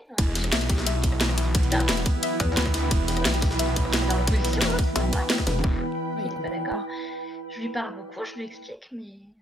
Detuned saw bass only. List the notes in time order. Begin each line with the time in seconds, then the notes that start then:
0.18 E1
0.53 B1
1.89 E1
2.57 D2
2.91 E1
3.25 B1
4.62 E1
5.64 E1